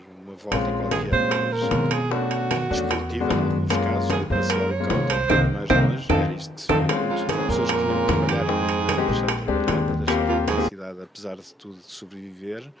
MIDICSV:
0, 0, Header, 1, 6, 480
1, 0, Start_track
1, 0, Key_signature, -5, "minor"
1, 0, Tempo, 398406
1, 625, Time_signature, 4, 2, 24, 8
1, 12887, End_track
2, 0, Start_track
2, 0, Title_t, "Alto saxophone"
2, 0, Program_c, 0, 65
2, 1114, Note_on_c, 0, 68, 72
2, 1220, Note_off_c, 0, 68, 0
2, 1357, Note_on_c, 0, 72, 96
2, 1835, Note_on_c, 0, 70, 83
2, 1853, Note_off_c, 0, 72, 0
2, 2315, Note_on_c, 0, 68, 81
2, 2333, Note_off_c, 0, 70, 0
2, 2554, Note_on_c, 0, 66, 83
2, 2572, Note_off_c, 0, 68, 0
2, 4231, Note_off_c, 0, 66, 0
2, 4965, Note_on_c, 0, 68, 73
2, 5069, Note_off_c, 0, 68, 0
2, 5209, Note_on_c, 0, 72, 85
2, 5439, Note_on_c, 0, 70, 87
2, 5457, Note_off_c, 0, 72, 0
2, 5676, Note_on_c, 0, 73, 88
2, 5694, Note_off_c, 0, 70, 0
2, 6152, Note_on_c, 0, 72, 93
2, 6170, Note_off_c, 0, 73, 0
2, 6390, Note_off_c, 0, 72, 0
2, 6397, Note_on_c, 0, 72, 81
2, 6510, Note_off_c, 0, 72, 0
2, 6868, Note_on_c, 0, 72, 80
2, 6983, Note_off_c, 0, 72, 0
2, 7357, Note_on_c, 0, 69, 77
2, 7469, Note_off_c, 0, 69, 0
2, 8068, Note_on_c, 0, 69, 78
2, 8183, Note_off_c, 0, 69, 0
2, 8552, Note_on_c, 0, 65, 74
2, 8791, Note_on_c, 0, 68, 83
2, 8809, Note_off_c, 0, 65, 0
2, 9035, Note_on_c, 0, 70, 96
2, 9053, Note_off_c, 0, 68, 0
2, 9991, Note_off_c, 0, 70, 0
2, 10000, Note_on_c, 0, 68, 90
2, 11386, Note_off_c, 0, 68, 0
2, 12393, Note_on_c, 0, 65, 74
2, 12500, Note_off_c, 0, 65, 0
2, 12635, Note_on_c, 0, 68, 85
2, 12887, Note_off_c, 0, 68, 0
2, 12887, End_track
3, 0, Start_track
3, 0, Title_t, "Grand piano"
3, 0, Program_c, 1, 0
3, 624, Note_on_c, 1, 56, 80
3, 624, Note_on_c, 1, 60, 67
3, 627, Note_on_c, 1, 61, 73
3, 630, Note_on_c, 1, 65, 87
3, 1130, Note_off_c, 1, 56, 0
3, 1130, Note_off_c, 1, 60, 0
3, 1131, Note_off_c, 1, 61, 0
3, 1132, Note_off_c, 1, 65, 0
3, 1342, Note_on_c, 1, 56, 63
3, 1346, Note_on_c, 1, 60, 53
3, 1348, Note_on_c, 1, 61, 54
3, 1351, Note_on_c, 1, 65, 67
3, 1765, Note_off_c, 1, 56, 0
3, 1766, Note_off_c, 1, 60, 0
3, 1767, Note_off_c, 1, 61, 0
3, 1769, Note_off_c, 1, 65, 0
3, 1943, Note_on_c, 1, 56, 65
3, 1946, Note_on_c, 1, 60, 60
3, 1948, Note_on_c, 1, 61, 59
3, 1952, Note_on_c, 1, 65, 72
3, 2365, Note_off_c, 1, 56, 0
3, 2367, Note_off_c, 1, 60, 0
3, 2368, Note_off_c, 1, 61, 0
3, 2370, Note_off_c, 1, 65, 0
3, 2540, Note_on_c, 1, 57, 68
3, 2543, Note_on_c, 1, 61, 67
3, 2546, Note_on_c, 1, 62, 62
3, 2548, Note_on_c, 1, 66, 76
3, 3048, Note_off_c, 1, 57, 0
3, 3049, Note_off_c, 1, 61, 0
3, 3051, Note_off_c, 1, 62, 0
3, 3052, Note_off_c, 1, 66, 0
3, 3258, Note_on_c, 1, 57, 71
3, 3260, Note_on_c, 1, 61, 66
3, 3262, Note_on_c, 1, 62, 69
3, 3265, Note_on_c, 1, 66, 77
3, 3503, Note_off_c, 1, 57, 0
3, 3504, Note_off_c, 1, 61, 0
3, 3505, Note_off_c, 1, 62, 0
3, 3507, Note_off_c, 1, 66, 0
3, 3858, Note_on_c, 1, 56, 80
3, 3860, Note_on_c, 1, 59, 73
3, 3862, Note_on_c, 1, 62, 70
3, 3865, Note_on_c, 1, 66, 81
3, 4283, Note_off_c, 1, 56, 0
3, 4284, Note_off_c, 1, 59, 0
3, 4285, Note_off_c, 1, 62, 0
3, 4287, Note_off_c, 1, 66, 0
3, 4458, Note_on_c, 1, 56, 83
3, 4462, Note_on_c, 1, 58, 76
3, 4463, Note_on_c, 1, 61, 78
3, 4465, Note_on_c, 1, 65, 93
3, 4967, Note_off_c, 1, 56, 0
3, 4969, Note_off_c, 1, 58, 0
3, 4969, Note_off_c, 1, 61, 0
3, 4971, Note_off_c, 1, 65, 0
3, 5183, Note_on_c, 1, 56, 62
3, 5186, Note_on_c, 1, 58, 54
3, 5189, Note_on_c, 1, 61, 57
3, 5191, Note_on_c, 1, 65, 67
3, 5605, Note_off_c, 1, 56, 0
3, 5607, Note_off_c, 1, 58, 0
3, 5608, Note_off_c, 1, 61, 0
3, 5610, Note_off_c, 1, 65, 0
3, 5780, Note_on_c, 1, 56, 66
3, 5784, Note_on_c, 1, 58, 60
3, 5786, Note_on_c, 1, 61, 57
3, 5787, Note_on_c, 1, 65, 73
3, 6204, Note_off_c, 1, 56, 0
3, 6206, Note_off_c, 1, 58, 0
3, 6207, Note_off_c, 1, 61, 0
3, 6208, Note_off_c, 1, 65, 0
3, 6386, Note_on_c, 1, 63, 84
3, 6387, Note_on_c, 1, 58, 80
3, 6388, Note_on_c, 1, 60, 80
3, 6541, Note_off_c, 1, 58, 0
3, 6541, Note_off_c, 1, 60, 0
3, 6541, Note_off_c, 1, 63, 0
3, 6867, Note_on_c, 1, 58, 91
3, 6867, Note_on_c, 1, 63, 88
3, 6868, Note_on_c, 1, 60, 91
3, 7021, Note_off_c, 1, 58, 0
3, 7021, Note_off_c, 1, 63, 0
3, 7022, Note_off_c, 1, 60, 0
3, 7348, Note_on_c, 1, 63, 85
3, 7348, Note_on_c, 1, 65, 79
3, 7349, Note_on_c, 1, 60, 84
3, 7502, Note_off_c, 1, 60, 0
3, 7502, Note_off_c, 1, 63, 0
3, 7502, Note_off_c, 1, 65, 0
3, 8063, Note_on_c, 1, 65, 85
3, 8065, Note_on_c, 1, 63, 75
3, 8067, Note_on_c, 1, 60, 78
3, 8219, Note_off_c, 1, 65, 0
3, 8220, Note_off_c, 1, 63, 0
3, 8221, Note_off_c, 1, 60, 0
3, 8303, Note_on_c, 1, 56, 84
3, 8303, Note_on_c, 1, 60, 77
3, 8307, Note_on_c, 1, 61, 76
3, 8310, Note_on_c, 1, 65, 86
3, 8725, Note_off_c, 1, 56, 0
3, 8725, Note_off_c, 1, 60, 0
3, 8727, Note_off_c, 1, 61, 0
3, 8729, Note_off_c, 1, 65, 0
3, 8896, Note_on_c, 1, 56, 61
3, 8899, Note_on_c, 1, 60, 57
3, 8902, Note_on_c, 1, 61, 57
3, 8905, Note_on_c, 1, 68, 68
3, 9322, Note_off_c, 1, 56, 0
3, 9323, Note_off_c, 1, 60, 0
3, 9325, Note_off_c, 1, 61, 0
3, 9326, Note_off_c, 1, 68, 0
3, 9496, Note_on_c, 1, 56, 66
3, 9498, Note_on_c, 1, 60, 62
3, 9502, Note_on_c, 1, 61, 61
3, 9502, Note_on_c, 1, 65, 80
3, 10006, Note_off_c, 1, 56, 0
3, 10007, Note_off_c, 1, 60, 0
3, 10009, Note_off_c, 1, 61, 0
3, 10009, Note_off_c, 1, 65, 0
3, 10219, Note_on_c, 1, 56, 70
3, 10221, Note_on_c, 1, 60, 60
3, 10224, Note_on_c, 1, 63, 58
3, 10227, Note_on_c, 1, 79, 72
3, 10644, Note_off_c, 1, 56, 0
3, 10645, Note_off_c, 1, 60, 0
3, 10646, Note_off_c, 1, 63, 0
3, 10647, Note_off_c, 1, 79, 0
3, 10815, Note_on_c, 1, 56, 79
3, 10817, Note_on_c, 1, 60, 68
3, 10822, Note_on_c, 1, 63, 74
3, 10822, Note_on_c, 1, 67, 89
3, 11182, Note_off_c, 1, 56, 0
3, 11183, Note_off_c, 1, 60, 0
3, 11185, Note_off_c, 1, 63, 0
3, 11185, Note_off_c, 1, 67, 0
3, 11416, Note_on_c, 1, 56, 88
3, 11420, Note_on_c, 1, 60, 73
3, 11422, Note_on_c, 1, 62, 76
3, 11426, Note_on_c, 1, 67, 86
3, 11926, Note_off_c, 1, 56, 0
3, 11928, Note_off_c, 1, 60, 0
3, 11929, Note_off_c, 1, 62, 0
3, 11932, Note_off_c, 1, 67, 0
3, 12136, Note_on_c, 1, 58, 84
3, 12138, Note_on_c, 1, 60, 79
3, 12139, Note_on_c, 1, 65, 78
3, 12144, Note_on_c, 1, 67, 94
3, 12562, Note_off_c, 1, 58, 0
3, 12564, Note_off_c, 1, 60, 0
3, 12564, Note_off_c, 1, 65, 0
3, 12567, Note_off_c, 1, 67, 0
3, 12740, Note_on_c, 1, 58, 65
3, 12742, Note_on_c, 1, 60, 62
3, 12744, Note_on_c, 1, 65, 62
3, 12746, Note_on_c, 1, 67, 78
3, 12887, Note_off_c, 1, 58, 0
3, 12887, Note_off_c, 1, 60, 0
3, 12887, Note_off_c, 1, 65, 0
3, 12887, Note_off_c, 1, 67, 0
3, 12887, End_track
4, 0, Start_track
4, 0, Title_t, "Baritone saxophone"
4, 0, Program_c, 2, 67
4, 8548, Note_on_c, 2, 41, 65
4, 8782, Note_on_c, 2, 44, 74
4, 8800, Note_off_c, 2, 41, 0
4, 9020, Note_on_c, 2, 46, 79
4, 9038, Note_off_c, 2, 44, 0
4, 9984, Note_off_c, 2, 46, 0
4, 9995, Note_on_c, 2, 44, 74
4, 11384, Note_off_c, 2, 44, 0
4, 12390, Note_on_c, 2, 41, 63
4, 12498, Note_off_c, 2, 41, 0
4, 12622, Note_on_c, 2, 44, 75
4, 12876, Note_off_c, 2, 44, 0
4, 12887, End_track
5, 0, Start_track
5, 0, Title_t, "Upright bass"
5, 0, Program_c, 3, 32
5, 622, Note_on_c, 3, 34, 73
5, 1296, Note_off_c, 3, 34, 0
5, 1346, Note_on_c, 3, 46, 74
5, 2019, Note_off_c, 3, 46, 0
5, 2066, Note_on_c, 3, 47, 77
5, 3195, Note_off_c, 3, 47, 0
5, 3262, Note_on_c, 3, 40, 77
5, 3937, Note_off_c, 3, 40, 0
5, 3981, Note_on_c, 3, 42, 79
5, 5113, Note_off_c, 3, 42, 0
5, 5182, Note_on_c, 3, 42, 81
5, 5857, Note_off_c, 3, 42, 0
5, 5900, Note_on_c, 3, 36, 78
5, 6350, Note_off_c, 3, 36, 0
5, 6382, Note_on_c, 3, 36, 78
5, 6563, Note_off_c, 3, 36, 0
5, 6863, Note_on_c, 3, 36, 80
5, 7044, Note_off_c, 3, 36, 0
5, 7341, Note_on_c, 3, 41, 77
5, 7523, Note_off_c, 3, 41, 0
5, 8061, Note_on_c, 3, 41, 82
5, 8243, Note_off_c, 3, 41, 0
5, 9021, Note_on_c, 3, 41, 80
5, 9696, Note_off_c, 3, 41, 0
5, 9743, Note_on_c, 3, 41, 82
5, 10873, Note_off_c, 3, 41, 0
5, 10939, Note_on_c, 3, 34, 77
5, 11390, Note_off_c, 3, 34, 0
5, 11423, Note_on_c, 3, 38, 63
5, 11648, Note_off_c, 3, 38, 0
5, 11659, Note_on_c, 3, 39, 80
5, 12792, Note_off_c, 3, 39, 0
5, 12887, End_track
6, 0, Start_track
6, 0, Title_t, "Drums"
6, 623, Note_on_c, 9, 60, 59
6, 624, Note_on_c, 9, 65, 73
6, 626, Note_on_c, 9, 63, 29
6, 627, Note_on_c, 9, 75, 57
6, 743, Note_off_c, 9, 60, 0
6, 745, Note_off_c, 9, 65, 0
6, 746, Note_off_c, 9, 63, 0
6, 747, Note_off_c, 9, 75, 0
6, 869, Note_on_c, 9, 63, 29
6, 990, Note_off_c, 9, 63, 0
6, 1100, Note_on_c, 9, 60, 50
6, 1102, Note_on_c, 9, 65, 58
6, 1103, Note_on_c, 9, 63, 83
6, 1221, Note_off_c, 9, 60, 0
6, 1222, Note_off_c, 9, 65, 0
6, 1223, Note_off_c, 9, 63, 0
6, 1344, Note_on_c, 9, 63, 28
6, 1464, Note_off_c, 9, 63, 0
6, 1580, Note_on_c, 9, 60, 55
6, 1585, Note_on_c, 9, 65, 76
6, 1588, Note_on_c, 9, 63, 29
6, 1588, Note_on_c, 9, 75, 56
6, 1701, Note_off_c, 9, 60, 0
6, 1705, Note_off_c, 9, 65, 0
6, 1708, Note_off_c, 9, 63, 0
6, 1709, Note_off_c, 9, 75, 0
6, 1831, Note_on_c, 9, 63, 29
6, 1952, Note_off_c, 9, 63, 0
6, 2062, Note_on_c, 9, 65, 55
6, 2063, Note_on_c, 9, 60, 57
6, 2063, Note_on_c, 9, 61, 65
6, 2066, Note_on_c, 9, 63, 67
6, 2183, Note_off_c, 9, 65, 0
6, 2184, Note_off_c, 9, 60, 0
6, 2184, Note_off_c, 9, 61, 0
6, 2186, Note_off_c, 9, 63, 0
6, 2300, Note_on_c, 9, 65, 76
6, 2310, Note_on_c, 9, 75, 61
6, 2421, Note_off_c, 9, 65, 0
6, 2430, Note_off_c, 9, 75, 0
6, 2548, Note_on_c, 9, 60, 60
6, 2550, Note_on_c, 9, 63, 28
6, 2669, Note_off_c, 9, 60, 0
6, 2670, Note_off_c, 9, 63, 0
6, 2782, Note_on_c, 9, 65, 56
6, 2786, Note_on_c, 9, 63, 30
6, 2902, Note_off_c, 9, 65, 0
6, 2907, Note_off_c, 9, 63, 0
6, 3021, Note_on_c, 9, 65, 78
6, 3025, Note_on_c, 9, 60, 50
6, 3026, Note_on_c, 9, 63, 79
6, 3034, Note_on_c, 9, 75, 59
6, 3142, Note_off_c, 9, 65, 0
6, 3145, Note_off_c, 9, 60, 0
6, 3146, Note_off_c, 9, 63, 0
6, 3154, Note_off_c, 9, 75, 0
6, 3264, Note_on_c, 9, 60, 28
6, 3264, Note_on_c, 9, 63, 28
6, 3385, Note_off_c, 9, 60, 0
6, 3385, Note_off_c, 9, 63, 0
6, 3501, Note_on_c, 9, 60, 59
6, 3503, Note_on_c, 9, 65, 80
6, 3510, Note_on_c, 9, 63, 32
6, 3513, Note_on_c, 9, 75, 57
6, 3622, Note_off_c, 9, 60, 0
6, 3624, Note_off_c, 9, 65, 0
6, 3631, Note_off_c, 9, 63, 0
6, 3633, Note_off_c, 9, 75, 0
6, 3739, Note_on_c, 9, 60, 33
6, 3753, Note_on_c, 9, 63, 28
6, 3859, Note_off_c, 9, 60, 0
6, 3873, Note_off_c, 9, 63, 0
6, 3981, Note_on_c, 9, 65, 56
6, 3983, Note_on_c, 9, 60, 57
6, 3983, Note_on_c, 9, 61, 75
6, 3986, Note_on_c, 9, 63, 67
6, 4102, Note_off_c, 9, 65, 0
6, 4104, Note_off_c, 9, 60, 0
6, 4104, Note_off_c, 9, 61, 0
6, 4106, Note_off_c, 9, 63, 0
6, 4222, Note_on_c, 9, 60, 31
6, 4226, Note_on_c, 9, 63, 63
6, 4342, Note_off_c, 9, 60, 0
6, 4347, Note_off_c, 9, 63, 0
6, 4460, Note_on_c, 9, 63, 31
6, 4462, Note_on_c, 9, 60, 63
6, 4463, Note_on_c, 9, 65, 79
6, 4468, Note_on_c, 9, 75, 58
6, 4581, Note_off_c, 9, 63, 0
6, 4583, Note_off_c, 9, 60, 0
6, 4584, Note_off_c, 9, 65, 0
6, 4588, Note_off_c, 9, 75, 0
6, 4700, Note_on_c, 9, 63, 30
6, 4820, Note_off_c, 9, 63, 0
6, 4935, Note_on_c, 9, 63, 81
6, 4940, Note_on_c, 9, 60, 52
6, 4944, Note_on_c, 9, 65, 60
6, 5055, Note_off_c, 9, 63, 0
6, 5060, Note_off_c, 9, 60, 0
6, 5064, Note_off_c, 9, 65, 0
6, 5182, Note_on_c, 9, 63, 28
6, 5303, Note_off_c, 9, 63, 0
6, 5419, Note_on_c, 9, 60, 59
6, 5419, Note_on_c, 9, 65, 78
6, 5428, Note_on_c, 9, 63, 33
6, 5428, Note_on_c, 9, 75, 62
6, 5540, Note_off_c, 9, 60, 0
6, 5540, Note_off_c, 9, 65, 0
6, 5548, Note_off_c, 9, 75, 0
6, 5549, Note_off_c, 9, 63, 0
6, 5668, Note_on_c, 9, 63, 30
6, 5788, Note_off_c, 9, 63, 0
6, 5904, Note_on_c, 9, 60, 59
6, 5904, Note_on_c, 9, 61, 73
6, 5906, Note_on_c, 9, 65, 52
6, 5906, Note_on_c, 9, 66, 59
6, 5913, Note_on_c, 9, 63, 69
6, 6025, Note_off_c, 9, 60, 0
6, 6025, Note_off_c, 9, 61, 0
6, 6027, Note_off_c, 9, 65, 0
6, 6027, Note_off_c, 9, 66, 0
6, 6033, Note_off_c, 9, 63, 0
6, 6143, Note_on_c, 9, 65, 84
6, 6145, Note_on_c, 9, 75, 63
6, 6264, Note_off_c, 9, 65, 0
6, 6266, Note_off_c, 9, 75, 0
6, 6379, Note_on_c, 9, 75, 83
6, 6382, Note_on_c, 9, 60, 87
6, 6386, Note_on_c, 9, 65, 82
6, 6389, Note_on_c, 9, 63, 86
6, 6499, Note_off_c, 9, 75, 0
6, 6503, Note_off_c, 9, 60, 0
6, 6506, Note_off_c, 9, 65, 0
6, 6509, Note_off_c, 9, 63, 0
6, 6866, Note_on_c, 9, 60, 76
6, 6866, Note_on_c, 9, 75, 88
6, 6867, Note_on_c, 9, 65, 79
6, 6871, Note_on_c, 9, 63, 82
6, 6986, Note_off_c, 9, 60, 0
6, 6986, Note_off_c, 9, 75, 0
6, 6987, Note_off_c, 9, 65, 0
6, 6991, Note_off_c, 9, 63, 0
6, 7343, Note_on_c, 9, 75, 86
6, 7345, Note_on_c, 9, 60, 82
6, 7346, Note_on_c, 9, 63, 83
6, 7348, Note_on_c, 9, 65, 85
6, 7463, Note_off_c, 9, 75, 0
6, 7466, Note_off_c, 9, 60, 0
6, 7466, Note_off_c, 9, 63, 0
6, 7468, Note_off_c, 9, 65, 0
6, 8061, Note_on_c, 9, 75, 91
6, 8065, Note_on_c, 9, 60, 85
6, 8066, Note_on_c, 9, 65, 82
6, 8069, Note_on_c, 9, 63, 85
6, 8182, Note_off_c, 9, 75, 0
6, 8186, Note_off_c, 9, 60, 0
6, 8187, Note_off_c, 9, 65, 0
6, 8190, Note_off_c, 9, 63, 0
6, 8303, Note_on_c, 9, 60, 62
6, 8303, Note_on_c, 9, 75, 54
6, 8305, Note_on_c, 9, 65, 75
6, 8309, Note_on_c, 9, 63, 30
6, 8423, Note_off_c, 9, 75, 0
6, 8424, Note_off_c, 9, 60, 0
6, 8426, Note_off_c, 9, 65, 0
6, 8430, Note_off_c, 9, 63, 0
6, 8547, Note_on_c, 9, 63, 32
6, 8667, Note_off_c, 9, 63, 0
6, 8780, Note_on_c, 9, 63, 84
6, 8786, Note_on_c, 9, 60, 52
6, 8787, Note_on_c, 9, 65, 62
6, 8901, Note_off_c, 9, 63, 0
6, 8907, Note_off_c, 9, 60, 0
6, 8908, Note_off_c, 9, 65, 0
6, 9024, Note_on_c, 9, 63, 29
6, 9145, Note_off_c, 9, 63, 0
6, 9265, Note_on_c, 9, 75, 60
6, 9267, Note_on_c, 9, 60, 61
6, 9267, Note_on_c, 9, 65, 85
6, 9270, Note_on_c, 9, 63, 30
6, 9386, Note_off_c, 9, 75, 0
6, 9388, Note_off_c, 9, 60, 0
6, 9388, Note_off_c, 9, 65, 0
6, 9390, Note_off_c, 9, 63, 0
6, 9512, Note_on_c, 9, 63, 29
6, 9633, Note_off_c, 9, 63, 0
6, 9745, Note_on_c, 9, 60, 65
6, 9745, Note_on_c, 9, 61, 73
6, 9746, Note_on_c, 9, 63, 74
6, 9750, Note_on_c, 9, 65, 57
6, 9866, Note_off_c, 9, 60, 0
6, 9866, Note_off_c, 9, 61, 0
6, 9867, Note_off_c, 9, 63, 0
6, 9870, Note_off_c, 9, 65, 0
6, 9982, Note_on_c, 9, 75, 66
6, 9985, Note_on_c, 9, 65, 73
6, 9989, Note_on_c, 9, 63, 66
6, 10102, Note_off_c, 9, 75, 0
6, 10106, Note_off_c, 9, 65, 0
6, 10109, Note_off_c, 9, 63, 0
6, 10228, Note_on_c, 9, 60, 59
6, 10348, Note_off_c, 9, 60, 0
6, 10465, Note_on_c, 9, 65, 58
6, 10467, Note_on_c, 9, 63, 33
6, 10586, Note_off_c, 9, 65, 0
6, 10588, Note_off_c, 9, 63, 0
6, 10704, Note_on_c, 9, 75, 61
6, 10707, Note_on_c, 9, 60, 50
6, 10709, Note_on_c, 9, 65, 80
6, 10710, Note_on_c, 9, 63, 86
6, 10824, Note_off_c, 9, 75, 0
6, 10827, Note_off_c, 9, 60, 0
6, 10829, Note_off_c, 9, 65, 0
6, 10830, Note_off_c, 9, 63, 0
6, 10947, Note_on_c, 9, 60, 30
6, 10957, Note_on_c, 9, 63, 29
6, 11067, Note_off_c, 9, 60, 0
6, 11077, Note_off_c, 9, 63, 0
6, 11186, Note_on_c, 9, 65, 83
6, 11187, Note_on_c, 9, 60, 54
6, 11188, Note_on_c, 9, 75, 59
6, 11194, Note_on_c, 9, 63, 30
6, 11307, Note_off_c, 9, 60, 0
6, 11307, Note_off_c, 9, 65, 0
6, 11309, Note_off_c, 9, 75, 0
6, 11315, Note_off_c, 9, 63, 0
6, 11422, Note_on_c, 9, 60, 33
6, 11432, Note_on_c, 9, 63, 33
6, 11543, Note_off_c, 9, 60, 0
6, 11552, Note_off_c, 9, 63, 0
6, 11661, Note_on_c, 9, 60, 63
6, 11661, Note_on_c, 9, 61, 75
6, 11666, Note_on_c, 9, 65, 59
6, 11672, Note_on_c, 9, 63, 77
6, 11782, Note_off_c, 9, 60, 0
6, 11782, Note_off_c, 9, 61, 0
6, 11787, Note_off_c, 9, 65, 0
6, 11792, Note_off_c, 9, 63, 0
6, 11902, Note_on_c, 9, 60, 32
6, 11905, Note_on_c, 9, 63, 63
6, 12023, Note_off_c, 9, 60, 0
6, 12026, Note_off_c, 9, 63, 0
6, 12145, Note_on_c, 9, 60, 65
6, 12146, Note_on_c, 9, 65, 88
6, 12151, Note_on_c, 9, 75, 54
6, 12265, Note_off_c, 9, 60, 0
6, 12266, Note_off_c, 9, 65, 0
6, 12272, Note_off_c, 9, 75, 0
6, 12385, Note_on_c, 9, 63, 32
6, 12506, Note_off_c, 9, 63, 0
6, 12621, Note_on_c, 9, 63, 81
6, 12623, Note_on_c, 9, 60, 52
6, 12626, Note_on_c, 9, 65, 59
6, 12741, Note_off_c, 9, 63, 0
6, 12744, Note_off_c, 9, 60, 0
6, 12747, Note_off_c, 9, 65, 0
6, 12887, End_track
0, 0, End_of_file